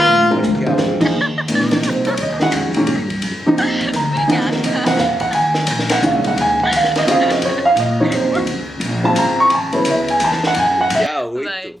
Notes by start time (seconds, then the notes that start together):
0.00 F4
0.07 A#1, high tom
0.21 high tom
0.31 G#3 C4 D4 F4 A#4, floor tom
0.43 D2, hi-hat pedal, high tom
0.55 floor tom
0.65 G#3 C4 D4 F4 C5, floor tom
0.78 F2, snare, hi-hat pedal
1.00 F3 A#3 D#4 G#4 D#5, kick, crash
1.13 D#2
1.48 A#1 B2 E3 A3 D4, hi-hat pedal, ride
1.60 snare
1.71 C3 F3 A#3 D#4, snare, ride
1.83 C2, hi-hat pedal, ride
1.88 C5
2.05 C#5, ride
2.17 D#2, ride
2.22 D#5
2.40 D#3 G#3 C#4 F#4 F#5, snare
2.52 F2, hi-hat pedal, ride
2.74 A#2 D#3 G#3 C#4, ride
2.87 G2, ride
3.10 kick, ride
3.22 F#2, ride
3.46 C3 F3 A#3 D#4
3.58 F2, hi-hat pedal, ride
3.81 kick, ride
3.93 D2 A#5, snare, hi-hat pedal, ride
4.16 G#5, kick, ride
4.27 D#2 C3 F3 A#3 D#4 F#5, ride
4.41 snare
4.52 A#4, snare
4.63 C2 D#5, hi-hat pedal, ride
4.86 C3 F3 A#3 C4 F#5, snare, ride
4.98 F2 F5, snare, hi-hat pedal
5.20 F#5, kick, ride
5.33 D#2 G#5, ride
5.54 snare
5.67 A#1, hi-hat pedal, ride
5.79 snare
5.89 F#5, snare, ride
6.02 C2 A#2 D#3 G#3 C#4, hi-hat pedal
6.06 F5
6.24 F#5, ride
6.36 C#2, ride
6.41 G#5
6.60 F#5, kick
6.72 D#2, hi-hat pedal, ride
6.76 F5
6.84 snare
6.96 D#5, snare, ride
7.07 F2 C#3 C4 F4 F#4 F5, hi-hat pedal, ride
7.30 D#5, snare, ride
7.42 F#2 C#5, ride
7.65 F5
7.76 A#2 D#5, hi-hat pedal, ride
8.00 C3 F3 A#3 D#4 C#5
8.11 F#2 C5, hi-hat pedal, ride
8.34 F#4, kick, ride
8.46 C#2, ride
8.80 A#1, ride
9.03 C#3 F#3 C4 F4 A5
9.15 G#1 A#5, hi-hat pedal, ride
9.40 C#6
9.50 A1 G#5, ride
9.54 A5
9.72 C#3 F#3 B3 E4 C#5, ride
9.85 C#2, hi-hat pedal, ride
9.90 E5
10.08 G#5, ride
10.20 E2, hi-hat pedal, ride
10.24 A5
10.32 snare
10.43 F#5, snare
10.55 F#2, ride
10.59 G#5
10.81 F#5
10.90 G#2, hi-hat pedal, ride
10.95 E5